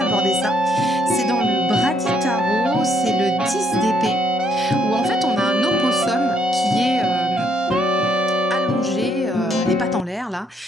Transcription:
Already playing: D2 F#3 C4 F#4
0.08 F#3 F#5
0.42 A5
0.77 D3 C4
1.08 F#4 G#5
1.42 C4 F#5
1.73 D2 F#3 C4 F#5
1.77 F#4
2.06 F#3 C#5 F5 G#5
2.40 A5
2.66 F5
2.73 D3 C4 F#5
3.07 F#4 F#5
3.39 C4 C#5 F5 G#5
3.73 D2 F#3 C4 F#4 A5
4.06 F#3 F#5
4.40 G#5
4.71 D3 C4
5.05 F#4 F#5
5.37 C4 D5
5.71 D2 F#3 C4 F#4
6.04 F#3 F5
6.38 F#5
6.71 D3 C4
7.03 F#4 F#5
7.38 C4 F5
7.70 D2 F#3 C4 F#4 D5
8.03 F#3
8.68 D3 C4
9.02 F#4
9.34 A3
9.50 C4
9.65 D2 F#3 C4 F#4

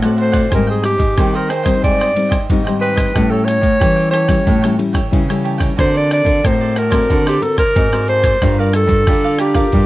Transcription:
Already playing: A2
0.02 A3 C4 F#4 C5 D5 F#5, cross-stick
0.16 D4 C5 D5 F#5, ride
0.21 C5
0.32 C5 D5 F#5, kick, cross-stick, ride
0.50 G#2 G3 C4 G#4 C5 D#5 G5, kick, cross-stick, ride
0.54 D#4 A#4
0.67 G#4 C5 D#5 G5
0.82 G4, muted cavaquinho stroke, cross-stick, ride
0.98 G#2, kick, ride
1.16 D#3 G3 C4 D#4 G#4 C5 D#5 G5, kick, cross-stick, ride
1.33 A#4 C5 D#5 G5
1.49 G#4 C5 D#5 G5, cross-stick, ride
1.63 G3 C4 D#4 C5 D#5 G5, kick, cross-stick, ride
1.82 G#2 G#4 C5 D5 D#5 G5, kick, ride
1.98 C5 D#5 G5, cross-stick
2.15 G3 C4 D#4, muted cavaquinho stroke, ride
2.29 C5 D#5 G5, kick, cross-stick, ride
2.50 G#2 D#3 G3 C4 D#4, kick, ride
2.64 G3 C4 C5 D#5 G5, cross-stick
2.68 D#4
2.79 G#4 B4 C5 D#5 G5, ride
2.96 C5 D#5 G5, kick, cross-stick, ride
3.14 A2 G3 C#4 E4 G4 A4 C#5 G5, kick, cross-stick, ride
3.30 A4 C#5 G5
3.45 C#5, muted cavaquinho stroke, cross-stick, ride
3.61 A2, kick, ride
3.79 E3 G3 C#4 E4 G4 A4 C#5 G5, kick, cross-stick, ride
3.96 A4 C#5 G5
4.11 G4 A4 C#5 G5, cross-stick, ride
4.28 G3 C#4 E4 A4 C#5 G5, kick, cross-stick, ride
4.46 A2 G4 A4 C#5 G5, kick, ride
4.61 G3 C#4 E4 A4 C#5 G5, cross-stick
4.78 G3 C#4 E4, muted cavaquinho stroke, ride
4.93 A4 C#5 G5, kick, cross-stick, ride
5.11 C#3 E3 G3 C#4 E4, kick, ride
5.29 G3 C#4 E4 A4 C#5 G5, cross-stick
5.43 G4 A4 C#5 G5, ride
5.58 A4 C#5 G5, kick, cross-stick, ride
5.76 D3 C4 F#4 A4 A#4 C5 D5, kick, cross-stick, ride
5.94 A4 C5 D5
6.10 D5, muted cavaquinho stroke, cross-stick, ride
6.25 D3, kick, ride
6.43 A2 C4 F#4 A4 A#4 C5 D5, kick, cross-stick, ride
6.61 A4 C5 D5
6.75 F#4 A4 A#4 C5 D5, cross-stick, ride
6.90 C4 F#4 A4 A#4 C5 D5, kick, cross-stick, ride
7.09 D3 F#4 A4 C5 D5, kick, ride
7.26 G4 A4 C5 D5, cross-stick
7.41 C4 F#4 A4 A#4, muted cavaquinho stroke, ride
7.57 A#4 C5 D5, kick, cross-stick, ride
7.75 G#2 C4 F#4 A#4, kick, ride
7.92 C4 F#4 A4 A#4 C5 D5, cross-stick
8.08 F#4 A4 C5 D5, ride
8.23 A4 C5 D5, kick, cross-stick, ride
8.41 G2 G3 D4 F4 G4 A#4 D5 F5, kick, cross-stick, ride
8.59 A#4 D5 F5
8.73 A4, muted cavaquinho stroke, cross-stick, ride
8.87 G2, kick, ride
9.07 D3 D4 F4 G4 A#4 D5 F5, kick, cross-stick, ride
9.24 A#4 D5 F5
9.39 G4 A#4 D5 F5, cross-stick, ride
9.54 D4 F4 A#4 D5 F5, kick, cross-stick, ride
9.72 G2 G3 G4 A#4 D5 F5, kick, ride

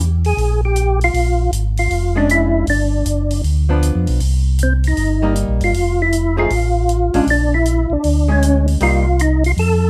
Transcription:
Already playing: E2
0.24 G#4, open hi-hat
0.37 A#1, open hi-hat
0.65 G4
0.76 closed hi-hat
1.01 F4, open hi-hat
1.14 A#1, open hi-hat
1.52 G#1, closed hi-hat
1.77 F4, open hi-hat
1.91 F1, open hi-hat
2.16 G#3 C#4 D4
2.29 E4, closed hi-hat
2.67 G1 D4, open hi-hat
3.06 F#1, closed hi-hat
3.30 open hi-hat
3.44 D2, open hi-hat
3.69 F3 B3 D4
3.83 closed hi-hat
3.95 F2
4.07 B1, open hi-hat
4.20 C2, open hi-hat
4.59 closed hi-hat
4.63 C4
4.84 D#4, open hi-hat
4.97 G1, open hi-hat
5.22 G3 A#3 D#4
5.35 closed hi-hat
5.48 A#1
5.60 G1 F4, open hi-hat
5.73 F1, open hi-hat
6.02 E4
6.12 closed hi-hat
6.37 F3 A3 D#4 F4 G#4
6.50 A1, open hi-hat
6.89 closed hi-hat
7.14 A1 G#3 C#4 D4, open hi-hat
7.27 A#1 D4, open hi-hat
7.54 E4
7.65 closed hi-hat
7.90 A#1 D4
8.04 D2, open hi-hat
8.28 G#3 C#4
8.42 closed hi-hat
8.68 open hi-hat
8.80 C2 G3 A#3 D#4 F4, open hi-hat
9.19 D#4, closed hi-hat
9.44 F4, open hi-hat
9.57 F2 A4, open hi-hat

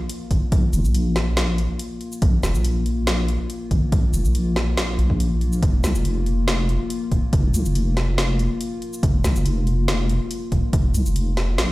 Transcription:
Already playing: A#3 F4
0.09 closed hi-hat
0.31 G#1, kick, closed hi-hat
0.52 A#1, kick, closed hi-hat
0.73 F1, closed hi-hat, shaker
0.84 A#1, shaker
0.95 closed hi-hat
1.16 snare, closed hi-hat
1.37 snare, closed hi-hat
1.58 closed hi-hat
1.79 closed hi-hat
2.01 closed hi-hat
2.12 shaker
2.22 A#1, kick, closed hi-hat
2.43 F1, snare, closed hi-hat, shaker
2.55 A#1, shaker
2.65 closed hi-hat
2.86 closed hi-hat
3.07 snare, closed hi-hat
3.28 closed hi-hat
3.50 closed hi-hat
3.71 G#1, kick, closed hi-hat
3.92 A#1, kick, closed hi-hat
4.14 F1, closed hi-hat, shaker
4.25 A#1, shaker
4.35 closed hi-hat
4.56 snare, closed hi-hat
4.77 snare, closed hi-hat
4.99 A#1, closed hi-hat
5.10 kick
5.20 closed hi-hat
5.41 closed hi-hat
5.53 shaker
5.63 F1, kick, closed hi-hat
5.84 C2, snare, closed hi-hat, shaker
5.95 F1, shaker
6.05 closed hi-hat
6.26 closed hi-hat
6.48 snare, closed hi-hat
6.69 closed hi-hat
6.90 closed hi-hat
7.12 D#1, kick, closed hi-hat
7.33 F1, kick, closed hi-hat
7.54 C2, closed hi-hat, shaker
7.65 F1, shaker
7.75 closed hi-hat
7.97 snare, closed hi-hat
8.18 snare, closed hi-hat
8.39 closed hi-hat
8.61 closed hi-hat
8.82 closed hi-hat
8.93 shaker
9.03 F1, kick, closed hi-hat
9.24 C2, snare, closed hi-hat, shaker
9.36 F1, shaker
9.46 closed hi-hat
9.67 closed hi-hat
9.88 snare, closed hi-hat
10.09 closed hi-hat
10.31 closed hi-hat
10.52 D#1, kick, closed hi-hat
10.73 F1, kick, closed hi-hat
10.94 C2, closed hi-hat, shaker
11.06 F1, shaker
11.16 closed hi-hat
11.37 snare, closed hi-hat
11.58 A#1, snare, closed hi-hat

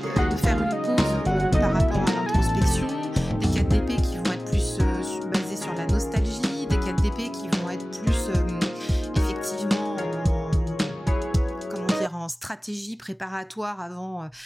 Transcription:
Already playing: C#3 F#3 G#3 C#4 F4 F#4 G#4 F5
0.03 A#3 G#4 C#5, closed hi-hat
0.16 D#2 A#3 G#4 D#5 F#5, kick, closed hi-hat
0.31 closed hi-hat
0.43 D#2 F5, kick, closed hi-hat
0.58 closed hi-hat
0.71 D#5, closed hi-hat
0.85 closed hi-hat
0.98 C#2 F#3 F4 A#4, snare, clap, closed hi-hat
1.13 closed hi-hat
1.25 G1 F#5, closed hi-hat
1.40 closed hi-hat
1.52 F#1 B2 F#3 A3 B3 E4 F#4 A4 D#5, kick, closed hi-hat
1.72 E5
1.80 kick, closed hi-hat
1.90 F#1 G#5, closed hi-hat
2.04 A5, snare, clap, closed hi-hat
2.09 A#5
2.26 A5
2.34 A1, kick, closed hi-hat
2.49 closed hi-hat
2.61 F1 D#3 C4 D#4 G4 A4, kick, closed hi-hat
2.76 closed hi-hat
2.89 closed hi-hat
3.03 closed hi-hat
3.16 F1, closed hi-hat, high tom
3.31 mid tom
3.43 B1, mid tom, open hi-hat
3.58 closed hi-hat, floor tom
3.70 A#2 C4 D#4 F4 G#4, kick, closed hi-hat
3.98 kick, closed hi-hat
4.12 closed hi-hat
4.25 snare, clap, closed hi-hat
4.40 closed hi-hat
4.52 kick, closed hi-hat
4.67 closed hi-hat
4.80 G#3 C#4 D#4 F#4 A#4, kick, closed hi-hat
4.94 closed hi-hat
5.07 closed hi-hat
5.22 closed hi-hat
5.34 snare, clap, closed hi-hat
5.49 closed hi-hat
5.61 D#3 C#4 F4 G#4 A#4, closed hi-hat
5.76 closed hi-hat
5.89 kick, closed hi-hat
6.16 kick, closed hi-hat
6.31 closed hi-hat
6.43 snare, clap, closed hi-hat
6.58 closed hi-hat
6.70 F#3 C#4 E4 G#4 B4, kick, closed hi-hat
6.86 closed hi-hat
6.98 kick, closed hi-hat
7.12 closed hi-hat
7.25 closed hi-hat
7.39 closed hi-hat
7.52 snare, clap, closed hi-hat
7.67 closed hi-hat
7.80 closed hi-hat
7.95 closed hi-hat
8.06 A#3 D#4 F4 G#4 C5, kick, closed hi-hat
8.34 kick, closed hi-hat
8.49 closed hi-hat
8.61 snare, clap, closed hi-hat
8.76 closed hi-hat
8.89 kick, closed hi-hat
9.04 closed hi-hat
9.16 G#3 D#4 F#4 A#4 C#5, kick, closed hi-hat
9.31 closed hi-hat
9.44 closed hi-hat
9.58 closed hi-hat
9.71 snare, clap, closed hi-hat
9.85 closed hi-hat
9.97 D#3 F4 G#4 A#4 C#5, closed hi-hat
10.13 closed hi-hat
10.25 kick, closed hi-hat
10.53 kick, closed hi-hat
10.67 closed hi-hat
10.79 snare, clap, closed hi-hat
11.06 F#3 E4 G#4 B4 C#5, kick, closed hi-hat
11.22 closed hi-hat
11.34 kick, closed hi-hat
11.48 closed hi-hat
11.61 closed hi-hat
11.76 closed hi-hat
11.89 D#5, snare, clap, closed hi-hat

